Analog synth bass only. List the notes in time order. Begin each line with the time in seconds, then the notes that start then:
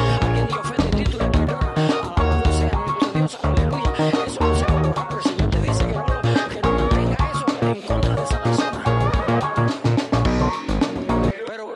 Already playing: A#1
0.22 A#1
0.79 F1
0.92 G#1
1.21 A#1
1.34 D#2
1.61 D#3
1.77 D#3
2.17 D#2
2.45 D#2
3.15 D#3
3.44 D2
3.57 D#2
3.85 D#3
3.99 D#3
4.40 D#2
4.69 D#2
5.39 G#1
5.53 G#1
5.67 A1
5.80 A#1
6.08 A#2
6.24 A#2
6.64 A#1
6.91 A#1
7.62 A#2
7.89 A1
8.03 A#1
8.30 A#2
8.45 A#2
8.86 A#1
9.28 A#2
9.57 A#2
9.85 A#2
10.13 A#1
10.26 B1
10.68 G#1
11.09 A#1